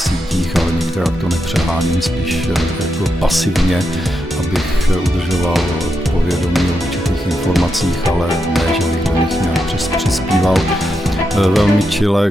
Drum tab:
CC |x---------------|----------------|----------------|----------------|
HH |x-oxxxoxx-oxxxox|x-oxxxoox-oxxxox|x-oxxxoxx-oxxxox|x-oxxxoox-oxxxox|
SD |----o-------o---|----o-------o---|----o-------o---|----o-------o---|
BD |o---o---o---o---|o--oo---o---o---|o---o---o---o---|o--oo---o---o---|

CC |----------------|----------------|
HH |x-oxxxoxx-oxxxox|x-oxxxoox-oxxxox|
SD |----o-------o---|----o-------o---|
BD |o---o---o---o---|o--oo---o---o---|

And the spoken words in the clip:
sítích, ale některá to nepřeháním, spíš eh, jako pasivně, hmm. abych udržoval povědomí o určitých informacích, ale ne, že bych do nich nějak přispíval. Eh, velmi čile